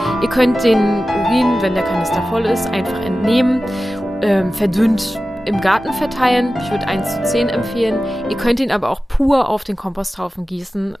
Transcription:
<<
  \new Staff \with { instrumentName = "Upright piano" } { \time 3/4 \key c \major \tempo 4 = 172 <b'' d'''>4. <c'' e''>8 <e'' g''>4 | <e'' gis''>8 <f'' a''>8 <gis'' b''>4 <b' e''>8 <e'' gis''>8 | <f'' a''>4 <e'' g''>4 <c'' f''>4 | <b' e''>4 <b' d''>2~ |
<b' d''>2 e''4 | g''4 a''4 g''4 | f''8 g''8 f''8 e''8 d''8 b'8 | c''4 d''4 c''4 | }
  \new Staff \with { instrumentName = "Upright piano" } { \time 3/4 \key c \major c,4 <e c' g'>4 <e c' g'>4 | e,4 <e d' gis'>4 <e d' gis'>4 | f,4 <a c' f'>4 <a c' f'>4 | g,4 <g b d'>4 <g b d'>4 |
d,4 <g b d'>2 | c,4 <g c' e'>4 <g c' e'>4 | g,,4 <aes b d'>4 <aes b d'>4 | c,4 <g c' e'>4 <g c' e'>4 | }
>>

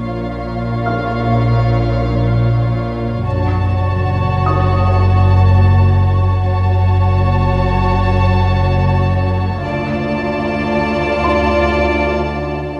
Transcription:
<<
  \new Staff \with { instrumentName = "Felt piano" } { \time 4/4 \key ges \lydian \tempo 4 = 75 r4 <f'' f'''>2. | r4. ees'''2~ ees'''8~ | ees'''8 r2. r8 | r2 c'''2 | }
  \new Staff \with { instrumentName = "Violin section" } { \time 4/4 \key ges \lydian f''1 | a''1 | a''1 | a''1 | }
  \new Staff \with { instrumentName = "Violin section" } { \time 4/4 \key ges \lydian <f' des''>1 | <ges' des''>1 | <ges' des''>1 | <f' d''>1 | }
  \new Staff \with { instrumentName = "Cello section" } { \clef bass \time 4/4 \key ges \lydian bes,1 | ges,1 | ges,1 | d,1 | }
  \new Staff \with { instrumentName = "Double bass section" } { \clef bass \time 4/4 \key ges \lydian bes,,1 | ges,,1 | ges,,1 | d,1 | }
  \new Staff \with { instrumentName = "Synth drone" } { \clef bass \time 4/4 \key ges \lydian bes,,1 | ges,,1 | ges,,1 | d,1 | }
>>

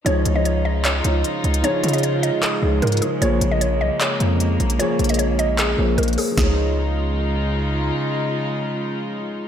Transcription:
<<
  \new Staff \with { instrumentName = "Synth pluck" } { \time 4/4 \key des \major \tempo 4 = 152 des''8. ees''16 des''8 ees''8 des''2 | des''8. ees''16 des''8 ees''8 aes'4 bes'8 aes'8 | des''8. ees''16 des''8 ees''8 des''2 | des''8. ees''16 des''8 ees''8 aes'4 bes'8 aes'8 |
aes'2. r4 | r1 | }
  \new Staff \with { instrumentName = "Grand piano" } { \time 4/4 \key des \major <f ees' aes' des''>8 r16 <f ees' aes' des''>4 r8. <f ees' aes' des''>4 r8 | <f ees' aes' des''>8 r16 <f ees' aes' des''>4 r8. <f ees' aes' des''>8 r8 <f ees' aes' des''>16 r16 | <f bes aes' des''>8 r16 <f bes aes' des''>4 r8. <f bes aes' des''>4 r8 | <f bes aes' des''>8 r16 <f bes aes' des''>4 r8. <f bes aes' des''>8 r8 <f bes aes' des''>16 r16 |
<f ees' des''>1~ | <f ees' des''>1 | }
  \new Staff \with { instrumentName = "String section" } { \time 4/4 \key des \major << { <ees' f'>1~ | <ees' f'>1 | bes1~ | bes1 |
<des aes ees' f'>1~ | <des aes ees' f'>1 | } \\ { <des aes>1~ | <des aes>1~ | <des aes>1~ | <des aes>1 |
r1 | r1 | } >> }
  \new Staff \with { instrumentName = "808-style bass" } { \clef bass \time 4/4 \key des \major des,8 des,2 des,8 r8 des,8 | r8 des4~ des16 r8. des,8 aes,8 r8 | bes,,8 bes,,4 c,16 r8. f,4 bes,,8 | r8 bes,,2 bes,,8 bes,,8 r8 |
des,1 | r1 | }
  \new DrumStaff \with { instrumentName = "Drums" } \drummode { \time 4/4 hh8 hh8 hh4 <hc hh>8 hh8 hh8 hh16 hh16 | hh8 hh32 hh32 hh32 hh32 hh8 hh8 <hc hh>4 hh32 hh32 hh32 hh32 hh8 | hh8 hh8 hh4 <hc hh>8 hh8 hh8 hh16 hh16 | hh8 hh32 hh32 hh32 hh32 hh8 hh8 <hc hh>4 hh32 hh32 hh32 hh32 hho8 |
<bd sn>4 r4 r4 r4 | r4 r4 r4 r4 | }
>>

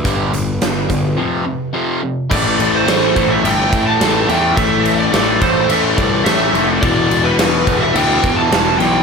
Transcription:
<<
  \new Staff \with { instrumentName = "Lead electric guitar" } { \time 4/4 \key a \minor \tempo 4 = 106 b'2. r4 | d''8. c''4 e''16 g''8. a''8. g''8 | e''8. d''8. c''8 e''8 d''8 e''8. r16 | d''8. b'4 e''16 g''8. a''8. g''8 | }
  \new Staff \with { instrumentName = "Distorted electric guitar" } { \clef bass \time 4/4 \key a \minor <g, d g>8 <g, d>8 <g, d>8 <g, d>8 <f, c f>8 <f, c>8 <f, c f>8 <f, c>8 | <a, e a>4 <a, e a>8 <a, e a>8 <a, e a>4 <a, e a>8 <a, e a>8 | <a, e a>4 <a, e a>8 <a, e a>8 <a, e a>4 <a, e a>8 <a, e a>8 | <e, b, e>4 <e, b, e>8 <e, b, e>8 <e, b, e>4 <e, b, e>8 <e, b, e>8 | }
  \new Staff \with { instrumentName = "Overdriven electric guitar" } { \clef bass \time 4/4 \key a \minor <g, d g>8 <g, d>8 <g, d>8 <g, d>8 <f, c f>8 <f, c>8 <f, c f>8 <f, c>8 | <a, e a>4 <a, e a>8 <a, e a>8 <a, e a>4 <a, e a>8 <a, e a>8 | <a, e a>4 <a, e a>8 <a, e a>8 <a, e a>4 <a, e a>8 <a, e a>8 | <e, b, e>4 <e, b, e>8 <e, b, e>8 <e, b, e>4 <e, b, e>8 <e, b, e>8 | }
  \new Staff \with { instrumentName = "Picked electric bass" } { \clef bass \time 4/4 \key a \minor g,,8 g,,8 g,,8 g,,8 r2 | a,,8 a,,8 a,,8 a,,8 g,,8 a,8 a,,8 e,8 | a,,4 a,,8 a,,8 a,,8 c,8 a,,8 f,,8 | e,,8 e,,8 e,,8 e,,8 d,8 e,8 e,,8 b,,8 | }
  \new DrumStaff \with { instrumentName = "Drums" } \drummode { \time 4/4 <hh bd>8 hh8 <hh sn>8 <hh bd>8 r4 r4 | <cymc bd>8 cymc8 <cymc sn>8 <cymc bd>8 cymc8 <cymc bd>8 <cymc sn>8 cymc8 | <cymc bd>8 cymc8 <cymc sn>8 <cymc bd>8 cymc8 <cymc bd>8 <cymc sn>8 cymc8 | <cymc bd>8 cymc8 <cymc sn>8 <cymc bd>8 cymc8 <cymc bd>8 <cymc sn>8 cymc8 | }
>>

